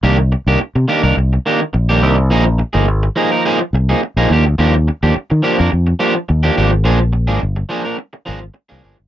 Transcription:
X:1
M:4/4
L:1/16
Q:1/4=106
K:Cm
V:1 name="Clean electric guitar"
[E,B,DG] z2 [E,B,DG] z2 [E,B,DG] [E,B,DB] z2 [E,B,DG] z2 [E,B,DG] [E,B,DG] z | [F,B,EA] z2 [F,B,EA] z2 [F,B,EA] [F,B,EB] [F,B,EA] z2 [F,B,EA] z [F,B,EA] [F,B,DG] z | [F,B,DG] z2 [F,B,DG] z2 [F,B,DG] [F,B,DB] z2 [F,B,DG] z2 [F,B,DG] [F,B,DG] z | [F,B,DA] z2 [F,B,DA] z2 [F,B,DA] [F,B,DB] z2 [F,B,DA] z2 [F,B,DA] [F,B,DA] z |]
V:2 name="Fingered electric bass" clef=bass
C,,3 C,, z C, z C,, C,,2 z2 B,,,2 C,,2 | B,,,3 G,,, A,,,2 z4 C,,2 z B,,, E,, D,, | E,,3 E,, z E, z F,, F,,2 z2 E,,2 A,,,2 | B,,,3 A,,, G,,,2 z4 A,,,2 z C,, G,,, A,,, |]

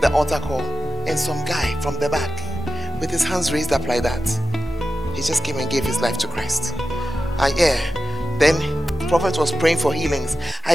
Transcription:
X:1
M:4/4
L:1/16
Q:"Swing 16ths" 1/4=114
K:D
V:1 name="Hollow-body jazz guitar"
A4 F4 F4 A4 | G4 F4 E6 z2 | z2 E2 B4 A2 A2 B4 | A3 B B4 c4 B4 |
A4 F4 F4 A4 |]
V:2 name="Steel-string acoustic guitar"
D,2 A,2 A,2 D2 D,2 F2 A,2 D2 | E,,2 G,2 E,2 B,2 E,,2 E2 E,2 B,2 | A,,2 A,2 E,2 C2 A,,2 E2 E,2 B,,2 | B,,2 B,2 F,2 C2 B,,2 F2 F,2 C2 |
D,2 A,2 A,2 D2 D,2 F2 A,2 D2 |]
V:3 name="Upright bass" clef=bass
D,,3 D,,3 A,,,6 D,,2 B,,,2 | E,,3 E,,3 B,,,6 E,,2 E,,,2 | A,,,3 A,,,3 E,,6 A,,2 B,,,2 | B,,,3 B,,,3 F,,,6 A,,,2 A,,,2 |
D,,3 D,,3 A,,,6 D,,2 B,,,2 |]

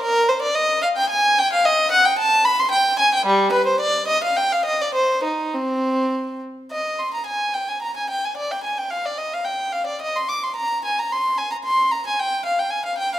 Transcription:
X:1
M:3/4
L:1/16
Q:1/4=110
K:Cm
V:1 name="Violin"
B2 c d e2 f g a2 g f | e2 ^f g =a2 =b c' g2 _a g | G,2 =B c d2 e f g f e d | c2 E2 C6 z2 |
[K:Gphr] e2 c' b a2 g a b a g a | d g a g f d e f g2 f d | e c' d' c' b2 a b c'2 a b | c'2 b a g2 f g a f g f |]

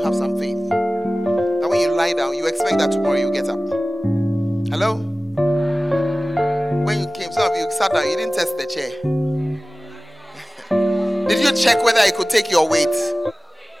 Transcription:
X:1
M:4/4
L:1/16
Q:"Swing 16ths" 1/4=90
K:Dm
V:1 name="Tine electric piano"
d4 [Af]3 [Fd] [Fc]2 [Fd]4- [Fd] [Af] | [Ge]2 [Fd]4 [E^c]8 z2 | d3 [E^c]3 [Af]6 [Af]3 [Fd] | [^Fc]8 z8 |
d3 [Ec]3 [Af]6 [Fd]3 [Ec] |]
V:2 name="Tine electric piano"
[G,B,F]6 [G,B,F]2 z8 | [G,DE]6 z2 [A,,G,^C]8 | [D,=B,F]8 [D,B,F]2 z6 | z6 [D,C^F]2 z8 |
[G,B,F]6 z8 z2 |]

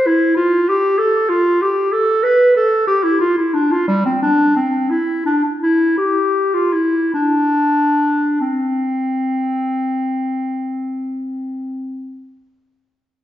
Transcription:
X:1
M:12/8
L:1/16
Q:3/8=56
K:C
V:1 name="Clarinet"
E2 F2 G2 A2 F2 G2 A2 B2 A2 G E F E D F | G, C D2 C2 E2 D2 E2 G3 F E2 D6 | C24 |]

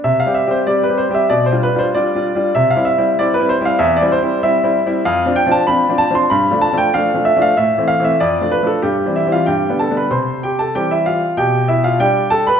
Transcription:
X:1
M:2/4
L:1/16
Q:1/4=96
K:C
V:1 name="Grand piano"
e f e c d B c e | d c B c d4 | e f e2 d B c f | e d c2 e4 |
f2 g a b2 a c' | b2 a g f2 e f | e2 f e d2 B A | G2 [Ee] [Ff] [Gg]2 [Aa] [Bb] |
[cc']2 [Gg] [Aa] [Gg] [Ee] [Ff]2 | [Gg]2 [Ee] [Ff] [Gg]2 [Aa] [Bb] |]
V:2 name="Grand piano"
(3C,2 [G,CG]2 [G,CG]2 (3[G,CG]2 [G,CG]2 [G,CG]2 | (3B,,2 [G,DF]2 [G,DF]2 (3[G,DF]2 [G,DF]2 [G,DF]2 | (3C,2 [G,CE]2 [G,CE]2 (3[G,CE]2 [G,CE]2 [G,CE]2 | (3E,,2 [G,CE]2 [G,CE]2 (3[G,CE]2 [G,CE]2 [G,CE]2 |
(3F,,2 [F,CD]2 [F,CD]2 (3[F,CD]2 [F,CD]2 [F,CD]2 | (3G,,2 [F,A,D]2 [F,A,D]2 (3[F,A,D]2 [F,A,D]2 [F,A,D]2 | (3A,,2 [E,A,C]2 [E,A,C]2 (3F,,2 [F,A,D]2 [F,A,D]2 | (3G,,2 [E,G,C]2 [E,G,C]2 (3G,,2 [D,G,B,]2 [D,G,B,]2 |
C,4 [E,G,C]4 | B,,4 [G,D]4 |]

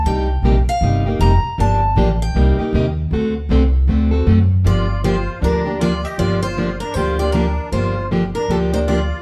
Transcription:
X:1
M:4/4
L:1/16
Q:"Swing" 1/4=156
K:Gm
V:1 name="Steel-string acoustic guitar"
g6 f6 b4 | a6 g6 z4 | z16 | d4 c4 B4 d2 e2 |
d2 c4 B2 c2 d2 B4 | c4 z2 B2 A2 c2 d4 |]
V:2 name="Accordion"
z16 | z16 | z16 | F4 F4 D4 F2 G2 |
F2 F4 D2 F2 F2 D4 | F4 z2 D2 D2 E2 F4 |]
V:3 name="Steel-string acoustic guitar"
[C,G,B,EG]2 z2 [C,G,B,EG] z3 [C,G,B,EG]2 [B,EG]2 [C,G,B,EG] z3 | [D,F,B,DG]2 z2 [D,F,B,DG] z3 [C,G,B,EG]2 [B,EG]2 [C,G,B,EG] z3 | [D,A,C^FA]2 z2 [D,A,CFA] z3 [D,A,CFA]2 [CFA]2 [D,A,CFA] z3 | [D,F,B,DG]2 z2 [D,F,B,DG] z3 [D,F,B,DG]2 [B,DG]2 [D,F,B,DG] z3 |
[D,F,B,DG]2 z2 [D,F,B,DG] z3 [D,F,B,DG]2 [B,DG]2 [D,F,B,DG] z3 | [D,F,B,DG]2 z2 [D,F,B,DG] z3 [D,F,B,DG]2 [B,DG]2 [D,F,B,DG] z3 |]
V:4 name="Upright bass" clef=bass
C,,4 B,,,2 z2 G,,,4 F,,,2 z2 | G,,,4 A,,,4 C,,2 z2 E,,4 | D,,4 C,,4 D,,4 ^F,,4 | G,,,8 D,,8 |
G,,,8 D,,8 | G,,,8 D,,8 |]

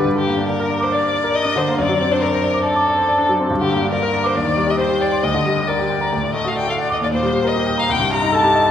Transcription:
X:1
M:4/4
L:1/16
Q:1/4=138
K:Gm
V:1 name="Violin"
z G3 B3 c d4 e2 c2 | d3 c B4 A6 z2 | z G3 B3 c d3 e c2 d2 | e4 d6 e f g f d e |
d c3 e3 f g2 b2 a4 |]
V:2 name="Grand piano"
G,, D, B, D d B d d' d d' d B d D D, B, | ^F,, ^F, C D d c d d' d d' d c d D F, C | G,, D, B, D d B d d' E,, E, G, G c G g c' | D,, D, G, G B G g b D,, A,, A, ^F d A ^f d' |
E,, B,, G, G B G g b C,, G,, G, E A G e a |]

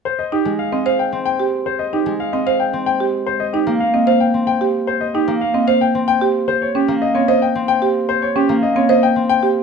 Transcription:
X:1
M:3/4
L:1/16
Q:1/4=112
K:Ab
V:1 name="Grand piano"
c e G z f e f g z g z2 | c e G z f e f g z g z2 | c e G z f e f g z g z2 | c e G z f e f g z g z2 |
c d G z e d e g z g z2 | c d G z e d e g z g z2 |]
V:2 name="Marimba"
z2 E z2 C c z3 G z | z2 E z2 C c z3 G z | z2 E z2 C c z3 G z | z2 E z2 C c z3 G z |
z2 D z2 C c z3 G z | z2 D z2 C c z3 G z |]
V:3 name="Harp"
z3 A,4- A, C4- | C3 A,4- A, C4- | C3 B,4- B, C4- | C3 B,4- B, C4 |
z3 B,4- B, C4- | C3 B,4- B, C4 |]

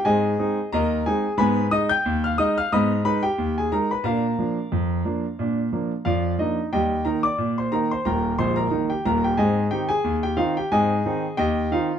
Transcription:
X:1
M:2/4
L:1/16
Q:"Swing 16ths" 1/4=90
K:Ablyd
V:1 name="Grand piano"
[Aea]4 [Beb]2 [Aa]2 | [_ca_c']2 [ee'] [gg']2 [ff'] [ee'] [ff'] | [e_c'e']2 [_cc'] [Gg]2 [Aa] [Bb] [cc'] | [Bfb]8- |
[Bfb]4 [Fdf]2 [Ee]2 | [Geg]2 [Bb] [dd']2 [cc'] [Bb] [cc'] | [Bgb]2 [cc'] [Bb]2 [Gg] [Bb] [Gg] | [Aea]2 [Gg] [Aa]2 [Gg] [Ff] [Gg] |
[Aea]4 [Geg]2 [Ff]2 |]
V:2 name="Grand piano" clef=bass
[A,,C]2 [A,CE]2 E,,2 [A,CE]2 | [A,,_C]2 [A,E]2 E,,2 [A,E]2 | [A,,_C]2 [A,E]2 E,,2 [A,E]2 | [B,,D]2 [F,B,D]2 F,,2 [F,B,D]2 |
[B,,D]2 [F,B,D]2 F,,2 [F,B,D]2 | [E,,G,]2 [E,B,E]2 B,,2 [E,B,E]2 | [E,,,E,,]2 [B,,,,B,,,]2 [E,B,E]2 [E,,,E,,]2 | [A,,C]2 [E,CE]2 E,,2 [E,CE]2 |
[A,,C]2 [E,CE]2 E,,2 [E,CE]2 |]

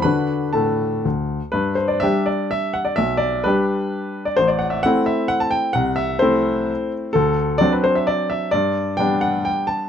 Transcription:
X:1
M:3/4
L:1/16
Q:1/4=127
K:G
V:1 name="Grand piano"
[Bb]4 [Aa]4 z4 | B2 c d e2 d2 e2 f d | e2 d2 B6- B d | c d f e f2 e2 f a g2 |
f2 e2 c6 z2 | A4 d B c e d2 e2 | d4 g2 f2 g2 a2 |]
V:2 name="Grand piano"
[D,DF]4 A,,4 D,,4 | G,,4 [G,DG]8 | B,,,4 [G,DG]8 | A,,,4 [A,CE]8 |
C,,4 [A,CE]8 | D,,4 [F,CD]8 | G,,4 [G,B,D]8 |]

